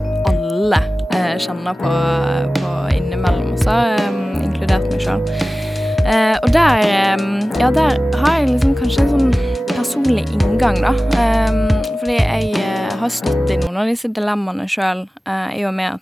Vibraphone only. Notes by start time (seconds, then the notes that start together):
0.05 D#5
1.12 C#5
1.83 B4
2.41 D#5
2.91 A#4
3.61 B4
4.68 B4
5.27 D#5
5.76 D#5
6.83 C#5
7.55 B4
8.12 D#5
8.62 A#4
9.33 B4
10.41 B4
10.98 D#5
11.48 D#5
12.54 C#5
13.26 B4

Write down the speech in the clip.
alle eh, kjenner på, på innimellom også, eh, inkludert meg sjøl. Eh, og der, eh, ja, der har jeg liksom kanskje en sånn personlig inngang, da. Eh, fordi jeg eh, har stått i noen av disse dilemmaene sjøl, eh, i og med